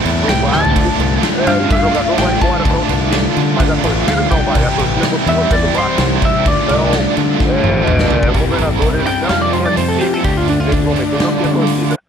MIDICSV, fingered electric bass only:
0, 0, Header, 1, 2, 480
1, 0, Start_track
1, 0, Key_signature, -1, "minor"
1, 0, Tempo, 474684
1, 769, Time_signature, 4, 2, 24, 8
1, 12099, End_track
2, 0, Start_track
2, 0, Title_t, "Fingered electric bass"
2, 0, Program_c, 0, 33
2, 52, Note_on_c, 0, 40, 103
2, 231, Note_off_c, 0, 40, 0
2, 287, Note_on_c, 0, 36, 88
2, 504, Note_off_c, 0, 36, 0
2, 532, Note_on_c, 0, 38, 81
2, 746, Note_off_c, 0, 38, 0
2, 770, Note_on_c, 0, 38, 95
2, 860, Note_off_c, 0, 38, 0
2, 1004, Note_on_c, 0, 36, 99
2, 1187, Note_off_c, 0, 36, 0
2, 1485, Note_on_c, 0, 43, 94
2, 1667, Note_off_c, 0, 43, 0
2, 1726, Note_on_c, 0, 43, 100
2, 1908, Note_off_c, 0, 43, 0
2, 2205, Note_on_c, 0, 33, 93
2, 2387, Note_off_c, 0, 33, 0
2, 2684, Note_on_c, 0, 38, 112
2, 2775, Note_off_c, 0, 38, 0
2, 2925, Note_on_c, 0, 36, 92
2, 3288, Note_off_c, 0, 36, 0
2, 3404, Note_on_c, 0, 50, 94
2, 3586, Note_off_c, 0, 50, 0
2, 3639, Note_on_c, 0, 50, 94
2, 3823, Note_off_c, 0, 50, 0
2, 3882, Note_on_c, 0, 33, 106
2, 4064, Note_off_c, 0, 33, 0
2, 4115, Note_on_c, 0, 38, 90
2, 4300, Note_off_c, 0, 38, 0
2, 4365, Note_on_c, 0, 36, 92
2, 4455, Note_off_c, 0, 36, 0
2, 4609, Note_on_c, 0, 36, 98
2, 4698, Note_off_c, 0, 36, 0
2, 4844, Note_on_c, 0, 33, 101
2, 5025, Note_off_c, 0, 33, 0
2, 5323, Note_on_c, 0, 40, 100
2, 5504, Note_off_c, 0, 40, 0
2, 5571, Note_on_c, 0, 40, 104
2, 5749, Note_off_c, 0, 40, 0
2, 6049, Note_on_c, 0, 36, 94
2, 6227, Note_off_c, 0, 36, 0
2, 6532, Note_on_c, 0, 38, 106
2, 6618, Note_off_c, 0, 38, 0
2, 6771, Note_on_c, 0, 36, 88
2, 7129, Note_off_c, 0, 36, 0
2, 7253, Note_on_c, 0, 50, 87
2, 7429, Note_off_c, 0, 50, 0
2, 7488, Note_on_c, 0, 50, 92
2, 7666, Note_off_c, 0, 50, 0
2, 7734, Note_on_c, 0, 33, 107
2, 7910, Note_off_c, 0, 33, 0
2, 7970, Note_on_c, 0, 33, 89
2, 8182, Note_off_c, 0, 33, 0
2, 8209, Note_on_c, 0, 36, 82
2, 8421, Note_off_c, 0, 36, 0
2, 8444, Note_on_c, 0, 36, 83
2, 8624, Note_off_c, 0, 36, 0
2, 8680, Note_on_c, 0, 33, 89
2, 8862, Note_off_c, 0, 33, 0
2, 8924, Note_on_c, 0, 36, 95
2, 9105, Note_off_c, 0, 36, 0
2, 9406, Note_on_c, 0, 41, 96
2, 9768, Note_off_c, 0, 41, 0
2, 9882, Note_on_c, 0, 41, 90
2, 10065, Note_off_c, 0, 41, 0
2, 10360, Note_on_c, 0, 38, 98
2, 11089, Note_off_c, 0, 38, 0
2, 11327, Note_on_c, 0, 50, 91
2, 11509, Note_off_c, 0, 50, 0
2, 11571, Note_on_c, 0, 50, 101
2, 12099, Note_off_c, 0, 50, 0
2, 12099, End_track
0, 0, End_of_file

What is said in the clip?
no Vasco eh, e o jogador vai embora para outro time, mas a torcida não vai, a torcida continua sendo Vasco. Então, eh, o governador ele não tinha time nesse momento, ele não tinha torcida.